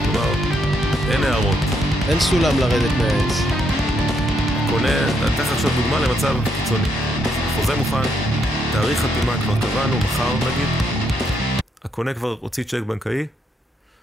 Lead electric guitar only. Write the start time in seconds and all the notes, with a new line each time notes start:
Already playing: D4
0.13 F4
0.52 G4
2.73 C4
2.83 D4
3.11 F4
3.51 D#4
3.70 D4